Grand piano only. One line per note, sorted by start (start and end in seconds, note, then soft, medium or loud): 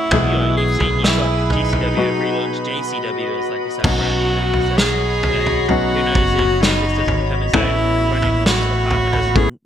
0.00 0.13 F#3 medium
0.00 0.13 A3 medium
0.00 0.14 C#4 soft
0.00 0.14 F#4 medium
0.12 1.47 B2 medium
0.12 1.88 E3 medium
0.12 1.88 G#3 medium
0.12 1.88 B3 medium
0.12 1.88 G#4 medium
1.97 3.34 B2 medium
1.97 3.75 F#3 medium
1.97 3.76 B3 medium
1.97 3.76 D#4 medium
1.97 3.76 F#4 medium
3.84 5.60 F#3 medium
3.84 5.60 B3 medium
3.84 5.60 C#4 medium
3.84 5.60 D#4 medium
5.69 7.44 F#3 medium
5.69 7.44 B3 medium
5.69 7.45 C#4 medium
5.69 7.45 D#4 medium
7.53 9.27 A3 medium
7.53 9.27 B3 medium
7.53 9.28 C#4 medium
7.53 9.28 E4 medium
9.35 9.50 A3 medium
9.35 9.50 B3 medium
9.35 9.50 C#4 medium
9.35 9.50 E4 medium